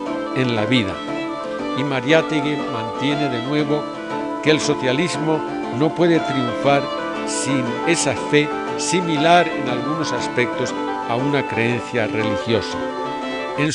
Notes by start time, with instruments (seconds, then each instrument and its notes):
Already playing: hammered dulcimer G4 A4 B4 D5
0.05 steel-string acoustic guitar D3 F3 A3 D4 E4, hammered dulcimer C5, fiddle C5, tin whistle D6
0.10 tin whistle C6
0.15 steel-string acoustic guitar A3 D4 E4
0.24 hammered dulcimer D5, fiddle D5, tin whistle D6
0.31 steel-string acoustic guitar A3 D4 E4
0.39 steel-string acoustic guitar F3 A3 D4, hammered dulcimer B4, fiddle B4
0.56 steel-string acoustic guitar D3 F3 A3 D4 E4, hammered dulcimer C5, fiddle C5, tin whistle C6
0.66 steel-string acoustic guitar A3 D4 E4
0.75 hammered dulcimer D5, fiddle D5, tin whistle D6
0.83 steel-string acoustic guitar A3 D4 E4
0.87 hammered dulcimer E5, tin whistle D6 E6
0.92 steel-string acoustic guitar F3 A3 D4 E4, fiddle E5
1.06 steel-string acoustic guitar D3 F3 A3 D4 E4, hammered dulcimer E5, tin whistle E6
1.11 fiddle E5
1.17 steel-string acoustic guitar A3 D4 E4
1.23 hammered dulcimer D5
1.29 fiddle D5, tin whistle D6
1.34 steel-string acoustic guitar A3 D4 E4
1.40 steel-string acoustic guitar F3 A3, hammered dulcimer C5
1.44 steel-string acoustic guitar D4 E4, fiddle C5
1.57 steel-string acoustic guitar G3 B3 D4 A4, hammered dulcimer D5, fiddle D5, tin whistle D6
1.67 steel-string acoustic guitar B3 D4 A4
1.76 hammered dulcimer B4, fiddle B4, tin whistle B5
1.85 steel-string acoustic guitar B3 D4 A4
1.91 steel-string acoustic guitar G3 B3 D4 A4, hammered dulcimer B4, tin whistle B5
1.96 fiddle B4
2.08 steel-string acoustic guitar G3 B3 D4 A4, hammered dulcimer D5, fiddle D5, tin whistle D6
2.18 steel-string acoustic guitar B3 D4 A4
2.22 fiddle E5
2.27 hammered dulcimer F5, fiddle F5, tin whistle F6
2.35 steel-string acoustic guitar B3 D4 A4
2.42 steel-string acoustic guitar G3 B3 D4 A4, fiddle E5, hammered dulcimer E5, tin whistle E6
2.59 steel-string acoustic guitar G3 B3 D4 A4, hammered dulcimer D5, fiddle D5, tin whistle D6
2.68 steel-string acoustic guitar B3 D4 A4
2.79 hammered dulcimer D5
2.86 steel-string acoustic guitar B3 D4 A4
2.94 steel-string acoustic guitar G3 B3 D4 A4, hammered dulcimer E5, fiddle E5, tin whistle E6
3.10 steel-string acoustic guitar D3 F3 A3 D4 E4, fiddle F5, hammered dulcimer F5, tin whistle F6
3.20 steel-string acoustic guitar A3 D4 E4
3.30 hammered dulcimer E5, fiddle E5, tin whistle E6
3.35 steel-string acoustic guitar A3 D4 E4
3.43 steel-string acoustic guitar F3 A3 D4 E4, hammered dulcimer C5, fiddle C5, tin whistle C6
3.58 steel-string acoustic guitar D3 F3 A3 D4 E4, hammered dulcimer D5, fiddle D5, tin whistle D6
3.68 steel-string acoustic guitar A3 D4 E4
3.85 steel-string acoustic guitar A3 D4 E4
3.93 steel-string acoustic guitar F3 A3 D4 E4
3.97 fiddle B4, hammered dulcimer B4
4.07 steel-string acoustic guitar D3 F3 A3 D4 E4, hammered dulcimer B4, tin whistle A5
4.12 hammered dulcimer A4, fiddle A4
4.19 steel-string acoustic guitar A3 D4 E4
4.24 fiddle C5
4.28 hammered dulcimer B4, fiddle B4, tin whistle B5
4.36 steel-string acoustic guitar A3 D4 E4
4.44 steel-string acoustic guitar F3 A3 D4 E4, fiddle C5, hammered dulcimer C5, tin whistle C6
4.60 steel-string acoustic guitar D3 A3 D4 F4, hammered dulcimer B4, fiddle B4, tin whistle B5 D6
4.71 steel-string acoustic guitar A3 D4 F4, fiddle B4
4.81 fiddle A4, hammered dulcimer A4, tin whistle A5
4.88 steel-string acoustic guitar A3 D4 F4
4.96 steel-string acoustic guitar D3 A3 D4 F4, fiddle C5, hammered dulcimer C5, tin whistle C6
5.12 steel-string acoustic guitar D3 A3 D4 F4, hammered dulcimer B4, fiddle B4, tin whistle B5
5.22 steel-string acoustic guitar A3 D4 F4
5.31 hammered dulcimer A4, fiddle A4, tin whistle A5
5.38 steel-string acoustic guitar A3 D4 F4
5.46 steel-string acoustic guitar D3 A3 D4 F4, hammered dulcimer G4, fiddle G4, tin whistle G5
5.63 steel-string acoustic guitar D3 A3 D4 F4, fiddle F4, hammered dulcimer F4, tin whistle F5
5.72 steel-string acoustic guitar A3 D4 F4
5.89 steel-string acoustic guitar A3 D4 F4
5.98 steel-string acoustic guitar D3 A3 D4 F4
6.14 steel-string acoustic guitar D3 F3 A3 D4 E4, fiddle F5, hammered dulcimer F5, tin whistle G6
6.20 steel-string acoustic guitar E4, tin whistle F6
6.24 steel-string acoustic guitar A3 D4
6.30 fiddle E5, hammered dulcimer E5, tin whistle E6
6.40 steel-string acoustic guitar A3 D4 E4
6.47 steel-string acoustic guitar F3 A3 D4 E4, fiddle C5, hammered dulcimer C5, tin whistle C6
6.62 steel-string acoustic guitar D3 F3 A3 D4 E4, fiddle D5, hammered dulcimer D5, tin whistle D6
6.74 steel-string acoustic guitar A3 D4 E4
6.83 hammered dulcimer C5
6.91 steel-string acoustic guitar A3 D4 E4
6.98 steel-string acoustic guitar F3 A3 D4 E4, fiddle B4, hammered dulcimer B4
7.13 steel-string acoustic guitar D3 F3 A3 D4 E4, fiddle A4, hammered dulcimer A4, tin whistle A5
7.24 steel-string acoustic guitar A3 D4 E4
7.32 fiddle B4, hammered dulcimer B4, tin whistle B5
7.42 steel-string acoustic guitar A3 D4 E4
7.47 steel-string acoustic guitar F3 A3 D4 E4, fiddle C5, hammered dulcimer C5, tin whistle C6
7.64 steel-string acoustic guitar B2 F3 A3 D4 A4, fiddle B4, hammered dulcimer B4, tin whistle B5
7.75 steel-string acoustic guitar A3 D4 A4
7.83 fiddle G4, hammered dulcimer G4, tin whistle G5
7.92 steel-string acoustic guitar A3 D4 A4
7.99 steel-string acoustic guitar F3 A3 D4 A4, fiddle A4, hammered dulcimer A4
8.14 steel-string acoustic guitar B2 F3 A3 D4 A4, fiddle B4, hammered dulcimer B4, tin whistle A5 B5
8.25 steel-string acoustic guitar A3 D4 A4
8.31 hammered dulcimer A4, fiddle A4, tin whistle A5 B5
8.43 steel-string acoustic guitar A3 D4 A4
8.50 steel-string acoustic guitar F3 A3 D4 A4, hammered dulcimer G4, fiddle G4, tin whistle G5
8.65 steel-string acoustic guitar B2 F3 A3 D4 A4, fiddle A4, hammered dulcimer A4, tin whistle A5 B5
8.76 steel-string acoustic guitar A3 D4 A4
8.93 steel-string acoustic guitar A3 D4 A4
8.99 steel-string acoustic guitar F3 A3 D4 A4, fiddle A4, hammered dulcimer A4, tin whistle A5
9.15 steel-string acoustic guitar D3 F3 A3 D4 E4, fiddle F5, hammered dulcimer F5, tin whistle F6
9.25 steel-string acoustic guitar A3 D4 E4
9.34 fiddle E5, hammered dulcimer E5, tin whistle E6
9.43 steel-string acoustic guitar A3 D4 E4
9.50 steel-string acoustic guitar F3 A3 D4 E4, fiddle C5, hammered dulcimer C5, tin whistle C6
9.66 steel-string acoustic guitar D3 F3 A3 D4 E4, fiddle D5, hammered dulcimer D5, tin whistle E6
9.71 tin whistle D6
9.76 steel-string acoustic guitar A3 D4 E4
9.85 hammered dulcimer C5
9.93 steel-string acoustic guitar A3 D4 E4
9.99 steel-string acoustic guitar F3 A3 D4 E4, hammered dulcimer B4, fiddle B4 C5, tin whistle B5
10.17 steel-string acoustic guitar D3 F3 A3 D4 E4, hammered dulcimer A4, fiddle A4, tin whistle A5
10.26 steel-string acoustic guitar A3 D4 E4
10.36 fiddle B4, hammered dulcimer B4, tin whistle D6
10.41 steel-string acoustic guitar A3 D4 E4, tin whistle B5
10.51 steel-string acoustic guitar F3 A3 D4 E4, fiddle C5, hammered dulcimer C5
10.67 steel-string acoustic guitar G3 B3 D4 A4, fiddle B4, hammered dulcimer B4, tin whistle D6
10.71 tin whistle B5
10.77 steel-string acoustic guitar B3 D4 A4
10.87 hammered dulcimer G4, fiddle G4
10.94 steel-string acoustic guitar B3 D4 A4
11.02 steel-string acoustic guitar G3 B3 D4 A4, hammered dulcimer A4, fiddle A4, tin whistle A5
11.16 steel-string acoustic guitar G3 B3 D4, fiddle C5, tin whistle D6
11.20 steel-string acoustic guitar A4, fiddle B4, hammered dulcimer B4, tin whistle B5
11.29 steel-string acoustic guitar B3 D4 A4
11.37 hammered dulcimer A4, fiddle A4, tin whistle A5
11.46 steel-string acoustic guitar B3 D4 A4
11.52 steel-string acoustic guitar G3 B3 D4 A4, fiddle G4, hammered dulcimer G4
11.69 steel-string acoustic guitar G3 B3 D4 A4, fiddle A4, hammered dulcimer A4, tin whistle B5
11.74 tin whistle A5
11.78 steel-string acoustic guitar B3 D4 A4
11.96 steel-string acoustic guitar B3 D4 A4
12.04 steel-string acoustic guitar G3 B3 D4 A4
12.19 steel-string acoustic guitar D3 C4 F#4 A4, hammered dulcimer C5, fiddle C5, tin whistle D6
12.24 tin whistle C6
12.29 steel-string acoustic guitar C4 F#4 A4
12.38 fiddle D5, tin whistle D6
12.46 steel-string acoustic guitar C4 F#4 A4
12.54 steel-string acoustic guitar D3 C4 F#4 A4, hammered dulcimer B4, fiddle B4
12.71 steel-string acoustic guitar D3 C4 F#4 A4, fiddle C5, hammered dulcimer C5, tin whistle C6
12.80 steel-string acoustic guitar C4 F#4 A4
12.89 hammered dulcimer D5, fiddle D5, tin whistle D6
12.97 steel-string acoustic guitar C4 F#4 A4
13.04 steel-string acoustic guitar D3 C4 F#4 A4, hammered dulcimer E5, fiddle E5, tin whistle E6
13.21 steel-string acoustic guitar D3 C4 F#4 A4, hammered dulcimer E5, fiddle E5, tin whistle E6
13.30 steel-string acoustic guitar C4 F#4 A4
13.39 hammered dulcimer D5, fiddle D5, tin whistle D6
13.48 steel-string acoustic guitar C4 F#4 A4
13.55 steel-string acoustic guitar D3 C4 F#4 A4, hammered dulcimer C5, fiddle C5, tin whistle C6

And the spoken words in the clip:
en la vida. Y Mariátegui mantiene de nuevo que el socialismo no puede triunfar sin esa fe similar en algunos aspectos a una creencia religiosa. En